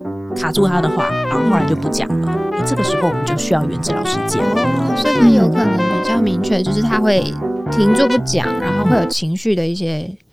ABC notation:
X:1
M:4/4
L:1/8
Q:"Swing" 1/4=236
K:G
V:1 name="Trumpet"
z4 z F A d | ^d c B _B A z3 | z F G _A =A c d B | A =F z4 ^G ^F |
G A B d c E G c- | c z2 A _B c2 c | z8 | z3 G _B =B2 B |
[K:C] z2 A B2 A2 z |]
V:2 name="Upright piano"
G,,2 [G,B,F] z [D,,F,]2 [G,B,F] z | B,,,2 [A,B,^DG] z [F,,,F,,]2 [A,B,DG] z | [E,,E,]2 [G,DEF] z B,,,2 [G,DEF] z | B,,,2 [A,B,D] z E,,2 [=F,^G,DE] z |
A,,,2 [A,B,CDG] z [E,,,E,,]2 [A,B,CDG] z | [D,,F,]2 [CD_EF] z [A,,,A,,]2 [CDEF] z | [G,,B,]2 [G,B,F] z D,,2 [G,B,F] z | D,,2 [G,B,F] z D,,2 [G,B,F] z |
[K:C] C,,2 [B,CE] z G,,,2 [B,CE] z |]